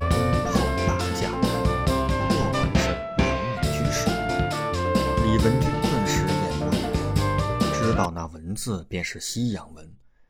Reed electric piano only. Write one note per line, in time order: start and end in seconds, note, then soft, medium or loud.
0.11 0.32 C4 medium
0.11 0.32 F4 medium
0.11 0.32 A4 medium
0.11 0.32 C5 medium
0.11 0.32 F5 medium
0.45 0.58 C4 medium
0.45 0.58 F4 medium
0.45 0.58 A4 medium
0.45 0.59 C5 medium
0.45 0.59 F5 medium
0.66 0.87 C4 medium
0.66 0.87 F4 medium
0.66 0.87 A4 medium
0.66 0.87 C5 medium
0.66 0.88 E5 medium
0.99 1.20 C4 medium
0.99 1.20 F4 medium
0.99 1.20 A4 medium
0.99 1.20 C5 medium
0.99 1.21 F5 medium
1.33 1.46 C4 medium
1.33 1.46 F4 medium
1.33 1.46 A4 medium
1.33 1.46 C5 medium
1.33 1.47 G5 medium
1.53 1.75 C4 medium
1.53 1.75 F4 medium
1.53 1.75 A4 medium
1.53 1.75 C5 medium
1.53 1.75 F5 medium
1.86 2.49 C3 medium
1.86 2.08 C4 medium
1.86 2.08 E4 medium
1.86 2.08 G4 medium
1.86 2.08 C5 medium
1.86 2.08 E5 medium
2.20 2.34 C4 medium
2.20 2.34 E4 medium
2.20 2.34 G4 medium
2.20 2.34 C5 medium
2.20 2.34 G5 medium
2.42 2.63 C4 medium
2.42 2.63 E4 medium
2.42 2.63 G4 medium
2.42 2.63 C5 medium
2.42 2.63 G5 medium
2.75 2.90 C4 medium
2.75 2.90 E4 medium
2.75 2.90 G4 medium
2.75 2.90 C5 medium
2.75 2.90 E5 medium
3.18 3.34 C4 loud
3.18 3.34 E4 loud
3.18 3.34 G4 loud
3.18 3.34 C5 medium
3.18 3.34 E5 loud
3.62 4.25 D3 medium
3.62 3.84 D4 medium
3.62 3.84 F4 medium
3.62 3.84 A4 medium
3.62 3.84 D5 medium
3.95 4.10 D4 medium
3.95 4.10 F4 medium
3.95 4.10 A4 medium
3.95 4.10 D5 medium
4.17 4.39 D4 medium
4.17 4.39 F4 medium
4.17 4.39 A4 medium
4.17 4.40 E5 medium
4.52 4.73 D4 medium
4.52 4.73 F4 medium
4.52 4.73 A4 medium
4.52 4.73 D5 medium
4.85 4.99 D4 medium
4.85 4.99 F4 medium
4.85 4.99 A4 medium
4.85 4.99 C5 medium
5.06 5.28 D4 medium
5.06 5.28 F4 medium
5.06 5.28 A4 medium
5.06 5.28 D5 medium
5.39 6.02 D3 medium
5.39 5.60 D4 medium
5.39 5.61 F4 medium
5.39 5.61 A4 medium
5.39 5.61 C5 medium
5.72 5.86 D4 medium
5.72 5.87 F4 medium
5.72 5.87 A4 medium
5.72 5.87 D5 medium
5.94 6.16 D4 medium
5.94 6.16 F4 medium
5.94 6.16 A4 medium
5.94 6.16 D5 medium
6.29 6.49 D4 medium
6.29 6.49 F4 medium
6.29 6.50 A4 medium
6.29 6.50 C5 medium
6.61 6.75 D4 medium
6.61 6.75 F4 medium
6.61 6.75 A4 medium
6.61 6.75 D5 loud
6.83 6.93 D4 medium
6.83 6.94 F4 medium
6.83 6.93 A4 medium
6.83 6.94 F5 medium
6.94 7.57 G2 medium
6.94 7.38 D4 medium
6.94 7.38 G4 medium
6.94 7.00 A4 medium
6.94 7.39 D5 loud
7.00 7.41 A#4 medium
7.48 7.63 D4 medium
7.48 7.63 G4 medium
7.48 7.63 A#4 medium
7.48 7.63 D5 medium
7.70 7.92 D4 medium
7.70 7.92 G4 medium
7.70 7.92 A#4 medium
7.70 7.92 C5 medium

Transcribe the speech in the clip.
恭候大驾，落款是阳明居士。李文君顿时眼目一凝，知道那文字便是西洋文。